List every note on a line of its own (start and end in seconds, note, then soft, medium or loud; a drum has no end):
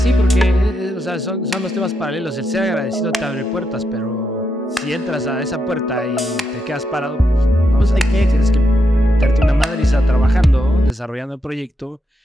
0.00 0.67 B1 loud
0.00 0.67 B3 medium
0.00 0.67 F#4 medium
0.00 0.67 A4 medium
0.00 0.67 C#5 medium
0.00 0.26 D#5 medium
0.00 0.67 D#5 medium
0.30 closed hi-hat medium
0.41 cross-stick loud
0.71 3.92 A3 medium
0.71 3.92 E4 medium
0.71 3.92 G#4 medium
0.71 3.92 B4 medium
0.71 10.40 C#5 medium
1.53 finger snap loud
2.74 2.93 C#5 medium
2.93 3.13 D#5 medium
3.13 3.91 E5 medium
3.13 finger snap loud
3.95 7.16 B3 medium
3.95 7.16 F#4 medium
3.95 7.16 A4 medium
3.95 7.16 D#5 medium
4.77 finger snap loud
5.97 6.17 C#5 medium
6.17 6.75 D#5 medium
6.17 open hi-hat medium
6.39 finger snap loud
7.19 7.51 A1 loud
7.19 10.40 A3 medium
7.19 10.40 E4 medium
7.19 10.40 G#4 medium
7.19 10.40 B4 medium
7.50 7.67 E2 loud
7.65 7.79 A1 loud
7.80 8.19 A1 loud
8.01 finger snap loud
8.21 9.38 A1 loud
9.23 9.42 C#5 medium
9.42 9.62 G#1 loud
9.42 9.61 D#5 medium
9.62 10.39 E5 medium
9.62 finger snap loud
9.83 10.22 A1 loud
10.23 10.43 A1 loud
10.44 10.90 B1 loud
10.44 10.90 B3 medium
10.44 10.90 F#4 medium
10.44 10.90 A4 medium
10.44 10.90 C#5 medium
10.44 10.90 D#5 medium
10.44 kick loud